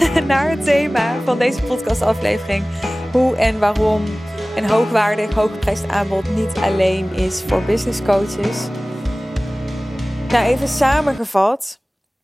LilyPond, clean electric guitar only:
\new Staff \with { instrumentName = "Clean electric guitar" } { \time 12/8 \key e \major \tempo 4. = 64 <e b d' gis'>8 r4 <e b d' gis'>8 r2 r8 <e b d' gis'>8 r4 | r4. <e b d' gis'>8 r2 r8 <e b d' gis'>8 r4 | <b, fis a dis'>8 r4 <b, fis a dis'>8 r2 r8 <b, fis a dis'>8 r4 | }